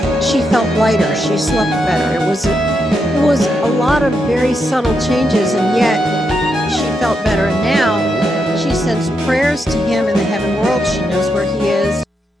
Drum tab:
CC |x---------|----------|----------|----------|
HH |-xxxxxxxxx|xxxxxxxxxx|xxxxxxxxxx|xxxxxxxxxx|
SD |--o-o-o---|--o-ooo---|--o-oo----|--o-o-----|
BD |o-----o---|o-----o---|o-----o---|o-----o---|

CC |----------|
HH |xxxxxxxxxx|
SD |--o-o---o-|
BD |o----o----|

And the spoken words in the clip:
She felt lighter. She slept better. It was a, it was a lot of very subtle changes and yet she felt better and now she sends prayers to him in the heaven world she knows where he is